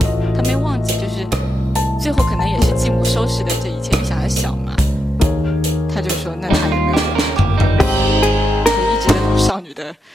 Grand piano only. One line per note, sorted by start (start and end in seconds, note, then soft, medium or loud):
0.00 1.27 A2 medium
0.00 2.56 A3 medium
0.00 2.57 F4 soft
0.00 2.58 F#4 medium
0.05 2.59 D#5 medium
1.75 2.16 A5 medium
2.19 2.39 C6 medium
2.39 2.81 A5 medium
2.58 3.88 A#2 medium
2.58 5.15 A#3 medium
2.58 5.17 C#4 medium
2.63 5.18 G#4 medium
2.63 2.70 B4 medium
2.72 5.22 C5 medium
5.20 6.47 D#3 medium
5.20 6.50 A#3 medium
5.20 6.49 D#4 medium
5.20 6.51 G#4 medium
5.20 6.51 C#5 medium
6.49 7.76 D#3 medium
6.49 7.79 G3 medium
6.49 7.79 D#4 medium
6.49 7.81 F4 medium
6.49 7.81 C#5 medium
7.78 9.06 G#2 medium
7.78 9.05 G#3 medium
7.78 9.05 C4 medium
7.78 9.07 D#4 medium
7.78 9.10 G5 medium
7.83 9.09 C5 medium
9.07 9.50 G#2 medium
9.07 9.50 G#3 medium
9.07 9.50 C4 medium
9.07 9.50 D#4 medium
9.07 9.50 F#4 medium
9.07 9.50 C5 medium